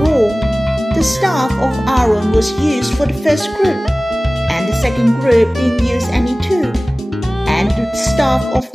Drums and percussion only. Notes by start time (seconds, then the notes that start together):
0.05 kick, closed hi-hat
0.29 closed hi-hat
0.42 kick
0.53 closed hi-hat
0.78 closed hi-hat
1.01 kick, snare, closed hi-hat
1.25 closed hi-hat
1.38 snare
1.49 closed hi-hat
1.73 closed hi-hat
1.97 kick, closed hi-hat
2.22 closed hi-hat
2.34 kick
2.46 closed hi-hat
2.70 closed hi-hat
2.93 kick, snare, closed hi-hat
3.17 closed hi-hat
3.30 snare
3.40 closed hi-hat
3.65 closed hi-hat
3.88 kick, closed hi-hat
4.12 closed hi-hat
4.25 kick
4.36 closed hi-hat
4.60 closed hi-hat
4.83 kick, snare, closed hi-hat
5.07 closed hi-hat
5.20 snare
5.31 closed hi-hat
5.55 closed hi-hat
5.79 kick, closed hi-hat
6.03 closed hi-hat
6.16 kick
6.27 closed hi-hat
6.51 closed hi-hat
6.74 kick, snare, closed hi-hat
6.99 closed hi-hat
7.22 closed hi-hat
7.46 closed hi-hat
7.70 kick, closed hi-hat
7.94 closed hi-hat
8.06 kick
8.17 closed hi-hat
8.41 closed hi-hat